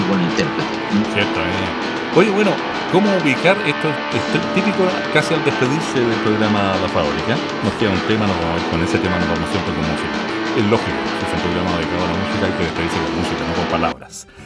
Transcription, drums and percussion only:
0.13 kick, ride
0.29 snare
0.35 kick
0.43 kick, ride
0.60 snare
0.74 kick, ride
0.90 snare
0.97 kick
1.05 kick, ride
1.21 snare
1.35 kick, ride
1.52 snare
1.58 kick
1.66 kick, ride
1.82 snare
1.96 kick, ride
2.13 snare
2.20 kick
2.28 kick, ride
2.44 snare
2.58 kick, ride
2.74 snare
2.81 kick
2.89 kick, ride
3.06 snare
3.20 kick, ride
3.36 snare
3.43 kick
4.12 kick, crash
4.28 snare
4.43 kick, crash
4.58 snare
4.66 kick
4.73 kick, crash
4.89 snare
5.05 kick, crash
5.20 snare
5.27 kick
5.35 kick, crash
5.51 snare
5.65 kick, crash
5.81 snare
5.89 kick
5.96 kick, crash
6.11 snare
6.26 kick, crash
6.43 snare
6.50 kick
6.57 kick, crash
6.73 snare
6.88 kick, crash
7.04 snare
7.11 kick
7.19 kick, crash
7.35 snare
7.49 kick, crash
7.65 snare
7.72 kick
7.80 kick, crash
7.95 snare
8.10 kick, crash
8.26 snare
8.34 kick
8.42 kick, crash
8.58 snare
8.73 kick, crash
8.89 snare
8.97 kick
9.05 kick, crash
9.20 snare
9.36 kick, crash
9.52 snare
9.59 kick
9.67 kick, crash
9.83 snare
9.98 kick, crash
10.14 snare
10.21 kick
10.29 kick, crash
10.45 snare
10.59 kick, crash
10.75 snare
10.82 kick
10.90 kick, crash
11.06 snare
11.20 kick, crash
11.37 snare
11.44 kick
11.52 kick, crash
11.67 snare
11.82 kick, crash
11.99 snare
12.06 kick
12.14 kick, crash
12.31 snare
12.45 kick, crash
12.62 snare
12.68 kick
12.76 kick, crash
12.92 snare
13.07 kick, crash
13.23 snare
13.30 kick
13.38 kick, crash
13.55 snare
13.70 kick, crash
13.86 snare

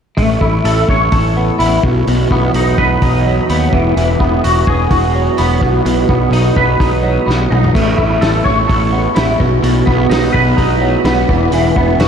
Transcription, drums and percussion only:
0.18 kick, open hi-hat
0.41 kick
0.65 open hi-hat
0.89 kick
1.12 kick, open hi-hat
1.60 open hi-hat
1.84 kick
2.07 open hi-hat
2.31 kick
2.54 open hi-hat
2.78 kick
3.02 kick, open hi-hat
3.49 open hi-hat
3.73 kick
3.97 open hi-hat
4.20 kick
4.44 open hi-hat
4.67 kick
4.91 kick, open hi-hat
5.38 open hi-hat
5.62 kick
5.86 open hi-hat
6.09 kick
6.33 open hi-hat
6.56 kick
6.80 kick, open hi-hat
7.30 snare
7.52 mid tom
7.64 floor tom
7.75 kick, open hi-hat, crash
7.99 kick
8.22 snare, open hi-hat
8.46 kick
8.70 kick, open hi-hat
9.16 snare, open hi-hat
9.40 kick
9.64 open hi-hat
9.87 kick
10.11 snare, open hi-hat
10.34 kick
10.58 kick, open hi-hat
11.05 snare, open hi-hat
11.29 kick
11.52 open hi-hat
11.76 kick
12.00 snare, open hi-hat

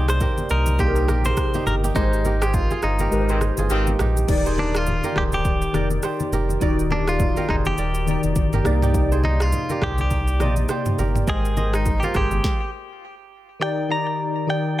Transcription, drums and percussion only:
0.08 cross-stick, shaker
0.20 kick, low conga, shaker
0.38 high conga, shaker
0.49 shaker
0.66 high conga, shaker
0.79 kick, shaker
0.96 shaker
1.08 cross-stick, high conga, shaker
1.25 high conga, shaker
1.37 kick, cross-stick, shaker
1.54 high conga, shaker
1.66 low conga, shaker
1.83 high conga, shaker
1.95 kick, shaker
2.13 shaker
2.25 high conga, shaker
2.42 cross-stick, shaker
2.54 kick, low conga, shaker
2.71 high conga, shaker
2.82 cross-stick, shaker
2.99 high conga, shaker
3.12 shaker
3.29 shaker
3.41 cross-stick, high conga, shaker
3.57 high conga, shaker
3.70 shaker
3.87 high conga, shaker
3.99 cross-stick, low conga, shaker
4.16 high conga, shaker
4.28 kick, crash, shaker
4.46 shaker
4.58 high conga
4.75 cross-stick, shaker
4.86 low conga, shaker
5.04 high conga, shaker
5.16 kick, cross-stick, low conga
5.32 high conga, shaker
5.45 kick, shaker
5.62 shaker
5.74 cross-stick, high conga, shaker
5.90 high conga, shaker
6.03 cross-stick, shaker
6.20 high conga, shaker
6.32 low conga, shaker
6.49 high conga, shaker
6.61 kick, shaker
6.79 shaker
6.91 high conga
7.08 cross-stick, shaker
7.20 kick, low conga, shaker
7.37 high conga, shaker
7.49 kick, cross-stick, low conga
7.65 high conga, shaker
7.78 shaker
7.94 shaker
8.07 high conga, shaker
8.23 high conga, shaker
8.36 kick, shaker
8.53 mid tom, high conga, shaker
8.65 cross-stick, low conga, shaker
8.82 mid tom, high conga, shaker
8.94 kick, shaker
9.12 shaker
9.24 high conga
9.40 cross-stick, shaker
9.52 low conga, shaker
9.69 high conga, shaker
9.82 kick, cross-stick, low conga
9.98 high conga, shaker
10.11 kick, shaker
10.28 shaker
10.40 cross-stick, high conga, shaker
10.56 high conga, shaker
10.69 cross-stick, shaker
10.86 mid tom, high conga, shaker
10.98 low conga, shaker
11.15 mid tom, high conga, shaker
11.27 kick, shaker
11.45 shaker
11.57 high conga, shaker
11.74 cross-stick, shaker
11.86 kick, low conga, shaker
12.03 high conga, shaker
12.14 kick, cross-stick, low conga, shaker
12.31 high conga, shaker
12.44 kick, snare

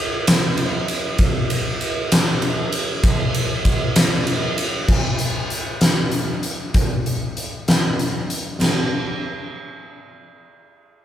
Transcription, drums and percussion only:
0.27 snare, ride
0.57 ride
0.88 ride
1.18 kick, ride
1.50 ride
1.81 ride
2.12 snare, ride
2.42 ride
2.72 ride
3.03 kick, ride
3.34 ride
3.65 kick, ride
3.96 snare, ride
4.27 ride
4.58 ride
4.88 kick, crash
5.19 closed hi-hat
5.50 closed hi-hat
5.81 snare, closed hi-hat
6.12 closed hi-hat
6.43 closed hi-hat
6.74 kick, closed hi-hat
7.06 closed hi-hat
7.37 closed hi-hat
7.68 snare, closed hi-hat
7.99 closed hi-hat
8.30 closed hi-hat
8.61 snare, crash

